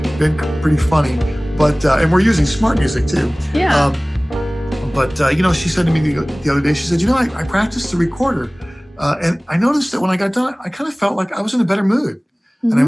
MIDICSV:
0, 0, Header, 1, 4, 480
1, 0, Start_track
1, 0, Tempo, 779221
1, 1469, Time_signature, 4, 2, 24, 8
1, 7721, End_track
2, 0, Start_track
2, 0, Title_t, "Tine electric piano"
2, 0, Program_c, 0, 4
2, 0, Note_on_c, 0, 58, 90
2, 0, Note_on_c, 0, 62, 88
2, 0, Note_on_c, 0, 67, 81
2, 0, Note_on_c, 0, 69, 95
2, 237, Note_off_c, 0, 58, 0
2, 240, Note_off_c, 0, 62, 0
2, 243, Note_off_c, 0, 67, 0
2, 247, Note_off_c, 0, 69, 0
2, 253, Note_on_c, 0, 58, 83
2, 257, Note_on_c, 0, 62, 73
2, 262, Note_on_c, 0, 67, 75
2, 269, Note_on_c, 0, 69, 95
2, 715, Note_off_c, 0, 58, 0
2, 716, Note_off_c, 0, 62, 0
2, 719, Note_off_c, 0, 67, 0
2, 722, Note_off_c, 0, 69, 0
2, 726, Note_on_c, 0, 58, 77
2, 737, Note_on_c, 0, 62, 71
2, 746, Note_on_c, 0, 67, 72
2, 759, Note_on_c, 0, 69, 82
2, 1431, Note_off_c, 0, 58, 0
2, 1437, Note_off_c, 0, 62, 0
2, 1441, Note_off_c, 0, 67, 0
2, 1447, Note_off_c, 0, 69, 0
2, 1460, Note_on_c, 0, 58, 73
2, 1465, Note_on_c, 0, 62, 71
2, 1473, Note_on_c, 0, 67, 65
2, 1479, Note_on_c, 0, 69, 79
2, 1678, Note_off_c, 0, 58, 0
2, 1680, Note_off_c, 0, 62, 0
2, 1684, Note_off_c, 0, 67, 0
2, 1688, Note_off_c, 0, 69, 0
2, 1697, Note_on_c, 0, 58, 79
2, 1706, Note_on_c, 0, 62, 69
2, 1710, Note_on_c, 0, 67, 76
2, 1714, Note_on_c, 0, 69, 83
2, 1932, Note_off_c, 0, 58, 0
2, 1937, Note_off_c, 0, 62, 0
2, 1939, Note_off_c, 0, 67, 0
2, 1941, Note_off_c, 0, 69, 0
2, 2177, Note_on_c, 0, 58, 70
2, 2181, Note_on_c, 0, 62, 66
2, 2186, Note_on_c, 0, 67, 65
2, 2191, Note_on_c, 0, 69, 82
2, 2335, Note_off_c, 0, 58, 0
2, 2337, Note_off_c, 0, 62, 0
2, 2339, Note_off_c, 0, 67, 0
2, 2341, Note_off_c, 0, 69, 0
2, 2650, Note_on_c, 0, 58, 99
2, 2658, Note_on_c, 0, 62, 87
2, 2671, Note_on_c, 0, 67, 92
2, 2684, Note_on_c, 0, 70, 104
2, 3353, Note_off_c, 0, 58, 0
2, 3357, Note_off_c, 0, 62, 0
2, 3364, Note_off_c, 0, 67, 0
2, 3370, Note_off_c, 0, 70, 0
2, 3375, Note_on_c, 0, 58, 81
2, 3379, Note_on_c, 0, 60, 74
2, 3387, Note_on_c, 0, 67, 75
2, 3394, Note_on_c, 0, 68, 90
2, 3589, Note_off_c, 0, 58, 0
2, 3591, Note_off_c, 0, 60, 0
2, 3595, Note_off_c, 0, 67, 0
2, 3599, Note_off_c, 0, 68, 0
2, 3615, Note_on_c, 0, 58, 92
2, 3622, Note_on_c, 0, 60, 91
2, 3625, Note_on_c, 0, 67, 86
2, 3630, Note_on_c, 0, 68, 96
2, 4075, Note_off_c, 0, 58, 0
2, 4079, Note_off_c, 0, 60, 0
2, 4081, Note_off_c, 0, 67, 0
2, 4083, Note_off_c, 0, 68, 0
2, 4097, Note_on_c, 0, 58, 84
2, 4100, Note_on_c, 0, 60, 78
2, 4106, Note_on_c, 0, 67, 78
2, 4111, Note_on_c, 0, 68, 92
2, 4557, Note_off_c, 0, 58, 0
2, 4558, Note_off_c, 0, 60, 0
2, 4561, Note_off_c, 0, 67, 0
2, 4564, Note_off_c, 0, 68, 0
2, 4574, Note_on_c, 0, 58, 78
2, 4585, Note_on_c, 0, 60, 70
2, 4595, Note_on_c, 0, 67, 71
2, 4609, Note_on_c, 0, 68, 89
2, 5275, Note_off_c, 0, 58, 0
2, 5280, Note_off_c, 0, 60, 0
2, 5286, Note_off_c, 0, 67, 0
2, 5293, Note_off_c, 0, 68, 0
2, 5297, Note_on_c, 0, 58, 77
2, 5304, Note_on_c, 0, 60, 72
2, 5312, Note_on_c, 0, 67, 71
2, 5315, Note_on_c, 0, 68, 86
2, 5517, Note_off_c, 0, 58, 0
2, 5520, Note_off_c, 0, 60, 0
2, 5524, Note_off_c, 0, 67, 0
2, 5526, Note_off_c, 0, 68, 0
2, 5536, Note_on_c, 0, 58, 75
2, 5541, Note_on_c, 0, 60, 72
2, 5548, Note_on_c, 0, 67, 77
2, 5551, Note_on_c, 0, 68, 89
2, 5772, Note_off_c, 0, 58, 0
2, 5775, Note_off_c, 0, 60, 0
2, 5778, Note_off_c, 0, 67, 0
2, 5780, Note_off_c, 0, 68, 0
2, 6016, Note_on_c, 0, 58, 78
2, 6022, Note_on_c, 0, 60, 71
2, 6032, Note_on_c, 0, 67, 70
2, 6036, Note_on_c, 0, 68, 81
2, 6174, Note_off_c, 0, 58, 0
2, 6177, Note_off_c, 0, 60, 0
2, 6182, Note_off_c, 0, 67, 0
2, 6184, Note_off_c, 0, 68, 0
2, 7102, Note_on_c, 0, 58, 72
2, 7106, Note_on_c, 0, 60, 73
2, 7115, Note_on_c, 0, 67, 76
2, 7118, Note_on_c, 0, 68, 88
2, 7194, Note_off_c, 0, 58, 0
2, 7196, Note_off_c, 0, 60, 0
2, 7200, Note_off_c, 0, 67, 0
2, 7202, Note_off_c, 0, 68, 0
2, 7721, End_track
3, 0, Start_track
3, 0, Title_t, "Fingered electric bass"
3, 0, Program_c, 1, 33
3, 0, Note_on_c, 1, 38, 101
3, 133, Note_off_c, 1, 38, 0
3, 155, Note_on_c, 1, 38, 85
3, 725, Note_off_c, 1, 38, 0
3, 750, Note_on_c, 1, 31, 86
3, 1208, Note_off_c, 1, 31, 0
3, 1228, Note_on_c, 1, 38, 102
3, 1442, Note_off_c, 1, 38, 0
3, 1468, Note_on_c, 1, 31, 98
3, 1682, Note_off_c, 1, 31, 0
3, 1710, Note_on_c, 1, 38, 103
3, 2055, Note_off_c, 1, 38, 0
3, 2082, Note_on_c, 1, 38, 85
3, 2649, Note_off_c, 1, 38, 0
3, 2670, Note_on_c, 1, 31, 91
3, 3128, Note_off_c, 1, 31, 0
3, 3150, Note_on_c, 1, 38, 96
3, 3363, Note_off_c, 1, 38, 0
3, 3382, Note_on_c, 1, 31, 104
3, 3599, Note_off_c, 1, 31, 0
3, 3630, Note_on_c, 1, 29, 108
3, 3975, Note_off_c, 1, 29, 0
3, 3996, Note_on_c, 1, 38, 86
3, 4566, Note_off_c, 1, 38, 0
3, 4580, Note_on_c, 1, 31, 89
3, 5043, Note_off_c, 1, 31, 0
3, 5069, Note_on_c, 1, 29, 99
3, 5282, Note_off_c, 1, 29, 0
3, 5308, Note_on_c, 1, 31, 101
3, 5522, Note_off_c, 1, 31, 0
3, 5550, Note_on_c, 1, 29, 104
3, 5895, Note_off_c, 1, 29, 0
3, 5915, Note_on_c, 1, 38, 90
3, 6636, Note_on_c, 1, 29, 85
3, 6645, Note_off_c, 1, 38, 0
3, 6966, Note_off_c, 1, 29, 0
3, 6985, Note_on_c, 1, 31, 92
3, 7102, Note_off_c, 1, 31, 0
3, 7721, End_track
4, 0, Start_track
4, 0, Title_t, "Drums"
4, 25, Note_on_c, 9, 51, 95
4, 30, Note_on_c, 9, 38, 105
4, 86, Note_off_c, 9, 51, 0
4, 92, Note_off_c, 9, 38, 0
4, 264, Note_on_c, 9, 51, 71
4, 326, Note_off_c, 9, 51, 0
4, 502, Note_on_c, 9, 36, 116
4, 509, Note_on_c, 9, 51, 81
4, 563, Note_off_c, 9, 36, 0
4, 570, Note_off_c, 9, 51, 0
4, 637, Note_on_c, 9, 38, 51
4, 699, Note_off_c, 9, 38, 0
4, 744, Note_on_c, 9, 51, 74
4, 748, Note_on_c, 9, 36, 82
4, 805, Note_off_c, 9, 51, 0
4, 809, Note_off_c, 9, 36, 0
4, 987, Note_on_c, 9, 51, 89
4, 991, Note_on_c, 9, 38, 126
4, 1048, Note_off_c, 9, 51, 0
4, 1053, Note_off_c, 9, 38, 0
4, 1229, Note_on_c, 9, 51, 68
4, 1291, Note_off_c, 9, 51, 0
4, 1358, Note_on_c, 9, 51, 52
4, 1419, Note_off_c, 9, 51, 0
4, 1467, Note_on_c, 9, 51, 98
4, 1469, Note_on_c, 9, 36, 102
4, 1529, Note_off_c, 9, 51, 0
4, 1530, Note_off_c, 9, 36, 0
4, 1704, Note_on_c, 9, 51, 64
4, 1710, Note_on_c, 9, 36, 97
4, 1766, Note_off_c, 9, 51, 0
4, 1771, Note_off_c, 9, 36, 0
4, 1835, Note_on_c, 9, 36, 83
4, 1897, Note_off_c, 9, 36, 0
4, 1945, Note_on_c, 9, 51, 86
4, 1950, Note_on_c, 9, 38, 125
4, 2006, Note_off_c, 9, 51, 0
4, 2012, Note_off_c, 9, 38, 0
4, 2184, Note_on_c, 9, 51, 71
4, 2246, Note_off_c, 9, 51, 0
4, 2322, Note_on_c, 9, 38, 47
4, 2383, Note_off_c, 9, 38, 0
4, 2427, Note_on_c, 9, 51, 91
4, 2488, Note_off_c, 9, 51, 0
4, 2559, Note_on_c, 9, 36, 100
4, 2621, Note_off_c, 9, 36, 0
4, 2663, Note_on_c, 9, 51, 65
4, 2724, Note_off_c, 9, 51, 0
4, 2906, Note_on_c, 9, 51, 83
4, 2909, Note_on_c, 9, 38, 112
4, 2967, Note_off_c, 9, 51, 0
4, 2971, Note_off_c, 9, 38, 0
4, 3041, Note_on_c, 9, 38, 54
4, 3102, Note_off_c, 9, 38, 0
4, 3143, Note_on_c, 9, 51, 65
4, 3204, Note_off_c, 9, 51, 0
4, 3275, Note_on_c, 9, 51, 45
4, 3337, Note_off_c, 9, 51, 0
4, 3381, Note_on_c, 9, 51, 93
4, 3382, Note_on_c, 9, 36, 113
4, 3442, Note_off_c, 9, 51, 0
4, 3444, Note_off_c, 9, 36, 0
4, 3514, Note_on_c, 9, 51, 39
4, 3575, Note_off_c, 9, 51, 0
4, 3627, Note_on_c, 9, 38, 46
4, 3627, Note_on_c, 9, 51, 62
4, 3688, Note_off_c, 9, 38, 0
4, 3688, Note_off_c, 9, 51, 0
4, 3762, Note_on_c, 9, 51, 45
4, 3824, Note_off_c, 9, 51, 0
4, 3871, Note_on_c, 9, 51, 84
4, 3875, Note_on_c, 9, 38, 107
4, 3933, Note_off_c, 9, 51, 0
4, 3937, Note_off_c, 9, 38, 0
4, 4112, Note_on_c, 9, 51, 70
4, 4173, Note_off_c, 9, 51, 0
4, 4349, Note_on_c, 9, 36, 117
4, 4349, Note_on_c, 9, 51, 90
4, 4411, Note_off_c, 9, 36, 0
4, 4411, Note_off_c, 9, 51, 0
4, 4484, Note_on_c, 9, 38, 55
4, 4546, Note_off_c, 9, 38, 0
4, 4582, Note_on_c, 9, 36, 91
4, 4588, Note_on_c, 9, 51, 69
4, 4643, Note_off_c, 9, 36, 0
4, 4649, Note_off_c, 9, 51, 0
4, 4829, Note_on_c, 9, 51, 92
4, 4832, Note_on_c, 9, 38, 117
4, 4890, Note_off_c, 9, 51, 0
4, 4893, Note_off_c, 9, 38, 0
4, 5067, Note_on_c, 9, 51, 67
4, 5128, Note_off_c, 9, 51, 0
4, 5197, Note_on_c, 9, 51, 52
4, 5259, Note_off_c, 9, 51, 0
4, 5305, Note_on_c, 9, 51, 86
4, 5307, Note_on_c, 9, 36, 118
4, 5367, Note_off_c, 9, 51, 0
4, 5368, Note_off_c, 9, 36, 0
4, 5548, Note_on_c, 9, 51, 68
4, 5549, Note_on_c, 9, 36, 89
4, 5610, Note_off_c, 9, 51, 0
4, 5611, Note_off_c, 9, 36, 0
4, 5681, Note_on_c, 9, 36, 101
4, 5743, Note_off_c, 9, 36, 0
4, 5788, Note_on_c, 9, 51, 99
4, 5792, Note_on_c, 9, 38, 114
4, 5849, Note_off_c, 9, 51, 0
4, 5853, Note_off_c, 9, 38, 0
4, 6027, Note_on_c, 9, 51, 68
4, 6089, Note_off_c, 9, 51, 0
4, 6160, Note_on_c, 9, 38, 55
4, 6222, Note_off_c, 9, 38, 0
4, 6267, Note_on_c, 9, 51, 60
4, 6273, Note_on_c, 9, 38, 97
4, 6329, Note_off_c, 9, 51, 0
4, 6332, Note_on_c, 9, 51, 70
4, 6335, Note_off_c, 9, 38, 0
4, 6337, Note_on_c, 9, 38, 103
4, 6393, Note_off_c, 9, 51, 0
4, 6395, Note_on_c, 9, 51, 73
4, 6399, Note_off_c, 9, 38, 0
4, 6400, Note_on_c, 9, 38, 99
4, 6455, Note_off_c, 9, 51, 0
4, 6455, Note_on_c, 9, 51, 67
4, 6460, Note_off_c, 9, 38, 0
4, 6460, Note_on_c, 9, 38, 86
4, 6509, Note_off_c, 9, 51, 0
4, 6509, Note_on_c, 9, 51, 75
4, 6511, Note_off_c, 9, 38, 0
4, 6511, Note_on_c, 9, 38, 112
4, 6571, Note_off_c, 9, 51, 0
4, 6573, Note_off_c, 9, 38, 0
4, 6750, Note_on_c, 9, 36, 96
4, 6751, Note_on_c, 9, 51, 86
4, 6812, Note_off_c, 9, 36, 0
4, 6812, Note_off_c, 9, 51, 0
4, 6886, Note_on_c, 9, 38, 46
4, 6948, Note_off_c, 9, 38, 0
4, 6985, Note_on_c, 9, 36, 88
4, 6989, Note_on_c, 9, 51, 57
4, 7046, Note_off_c, 9, 36, 0
4, 7050, Note_off_c, 9, 51, 0
4, 7721, End_track
0, 0, End_of_file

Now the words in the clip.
been pretty funny. But uh, and we're using smart music too. Yeah. Um, but uh, you know, she said to me the, the other day, she said, "You know, I, I practiced the recorder, uh, and I noticed that when I got done, I kind of felt like I was in a better mood." And I Mhm.